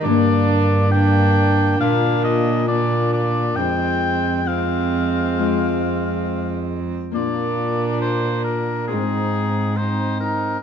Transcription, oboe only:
\new Staff \with { instrumentName = "Oboe" } { \time 4/4 \key bes \mixolydian \tempo 4 = 68 d''4 g''4 f''8 ees''8 d''8 d''8 | g''4 f''2~ f''8 r8 | d''4 c''8 bes'8 aes'4 c''8 bes'8 | }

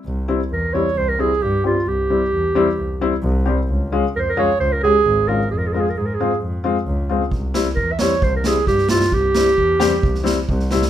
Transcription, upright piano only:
\new Staff \with { instrumentName = "Upright piano" } { \time 4/4 \tempo 4 = 132 r8 <g c' e'>16 r8. <g c' e'>16 r8. <g c' e'>16 r8. <g c' g'>16 r16 | r8 <g c' e'>16 r8. <g c' e'>16 r8. <g c' e'>16 r8. <g c' g'>16 r16 | r8 <aes des' f'>16 r8. <aes des' f'>16 r8. <aes des' g'>16 r8. <aes des' f'>16 r16 | r8 <aes c' f'>16 r8. <aes c' f'>16 r8. <aes c' f'>16 r8. <aes c' f'>16 r16 |
r8 <g c' e'>16 r8. <g c' e'>16 r8. <g c' e'>16 r8. <g c' e'>16 r16 | r8 <g c' e'>16 r8. <g c' g'>16 r8. <g c' e'>16 r8. <g c' e'>16 r16 | }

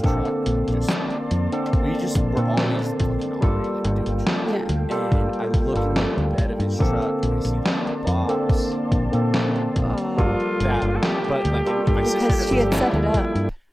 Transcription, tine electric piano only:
\new Staff \with { instrumentName = "Tine electric piano" } { \time 4/4 \key bes \major \tempo 4 = 71 <d bes c' a'>4.~ <d bes c' a'>16 <d bes c' a'>4 <d bes c' a'>4~ <d bes c' a'>16 | <g bes f' a'>4.~ <g bes f' a'>16 <g bes f' a'>4 <g bes f' a'>4~ <g bes f' a'>16 | <d bes c' a'>4.~ <d bes c' a'>16 <d bes c' a'>4 <d bes c' a'>4~ <d bes c' a'>16 | <g bes f' a'>4.~ <g bes f' a'>16 <g bes f' a'>4 <f g bes a'>4~ <f g bes a'>16 | }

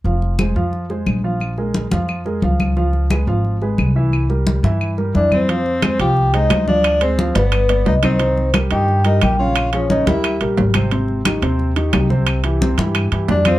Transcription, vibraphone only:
\new Staff \with { instrumentName = "Vibraphone" } { \time 4/4 \key c \minor \tempo 4 = 177 r1 | r1 | r1 | r2. d''8 c''8~ |
\key f \minor c''4. g''4 ees''4 d''8~ | d''8 c''4 b'4. ees''8 c''8~ | c''4 r8 g''4 ees''8 g''8 f''8~ | f''8 des''8 ees''8 e''4 r4. |
r1 | r2. d''8 c''8 | }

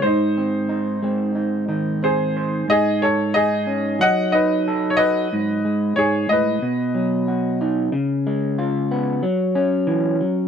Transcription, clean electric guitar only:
\new Staff \with { instrumentName = "Clean electric guitar" } { \time 4/4 \key gis \phrygian \tempo 4 = 92 << { r8 bis8 dis'8 bis8 dis'8 dis'8 bis8 bis'8 | r4 dis'8 cis'8 r4 a'8 fis'8 | r2. fis'8 dis'8 | r4 eis'8 b8 r2 | } \\ { gis,4. gis4 dis4. | gis,2 fis8 dis'4. | gis,8 gis8 gis,8 a,8 b,8 fis4. | cis8 gis4. fis8 cis'8 e8 fis8 | } >> }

